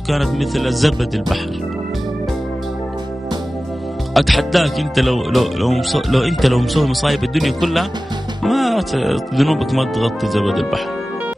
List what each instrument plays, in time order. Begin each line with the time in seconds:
Already playing: fingered electric bass A#1, upright piano C3 G3 C4 E4 G4 C5
0.07 tonewheel organ G4
0.23 fingered electric bass C2, upright piano C3 A#3 C4 E4 G4 A#4, tonewheel organ E3 A#3 D4 A#4, kick, closed hi-hat, tambourine
0.58 closed hi-hat, tambourine
0.92 kick, snare, closed hi-hat
1.26 fingered electric bass E2, upright piano E3 B3 D4 E4 G#4 B4, tonewheel organ F#3 G#3 D4 D5, snare, closed hi-hat, tambourine
1.59 tonewheel organ E5, closed hi-hat
1.78 tonewheel organ E5
1.94 fingered electric bass A1, tonewheel organ D5, kick, closed hi-hat, tambourine
2.27 fingered electric bass C2, upright piano C3 C4 E4 G4 A4 C5, tonewheel organ G3 C4 E4 C5, kick, closed hi-hat, tambourine
2.61 tonewheel organ G4, closed hi-hat, tambourine
2.79 tonewheel organ A4
2.95 tonewheel organ G4, snare, closed hi-hat
3.31 fingered electric bass E2, upright piano C4 E4 G4 A4 D5, snare, closed hi-hat, tambourine
3.65 closed hi-hat
4.00 fingered electric bass C2, kick, closed hi-hat, tambourine
4.33 fingered electric bass D2, upright piano D3 C4 D4 F4 A4 C5, tonewheel organ F3 C4 E5, kick, closed hi-hat, tambourine
4.67 tonewheel organ C5, closed hi-hat, tambourine
4.85 tonewheel organ C5
5.02 tonewheel organ D5, kick, snare, closed hi-hat
5.19 tonewheel organ C5
5.35 fingered electric bass F2, upright piano C4 D4 F4 A4 D5, snare, closed hi-hat, tambourine
5.53 tonewheel organ D5
5.70 tonewheel organ F3 C4 E5 F5, closed hi-hat
5.87 tonewheel organ G5
6.04 fingered electric bass A#1, tonewheel organ F5, kick, closed hi-hat, tambourine
6.20 tonewheel organ F5
6.38 fingered electric bass C2, upright piano C3 C4 E4 G4 A#4 C5, tonewheel organ E3 A#3 D4 E5, kick, snare, tambourine
6.57 tonewheel organ D5
6.73 tonewheel organ E5, snare, tambourine
6.91 tonewheel organ D5
7.08 tonewheel organ C5, snare
7.25 tonewheel organ A#4
7.40 fingered electric bass E2, upright piano C4 E4 G4 A#4 D5, tonewheel organ C5, snare, tambourine
7.59 tonewheel organ A#4, snare
7.75 tonewheel organ A4, snare
7.94 tonewheel organ G4, snare
8.10 fingered electric bass G1, snare, tambourine
8.28 snare
8.43 tonewheel organ F3 A3 C4 F4 E5, upright piano E4 F4 G4 A4 C5
8.51 tonewheel organ G4
9.45 upright piano A2 C4 D#4 F4 A4 C5, tonewheel organ A2 F3 A3 C4 D#4 A4, horn section C4 D#4 G4
9.82 horn section A4
10.16 horn section C5
10.47 tonewheel organ F3 G3 A#3 C#4 G4, upright piano A#3 C4 F4 G4 A#4
10.51 upright piano C#4, horn section G4 A#4 C#5
10.86 horn section C#5
11.20 horn section A#4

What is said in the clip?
كانت مثل زبد البحر. أتحداك أنت لو لو لو, لو أنت لو مسوي مصايب الدنيا كلها ما ذنوبك ما تغطي زبد البحر.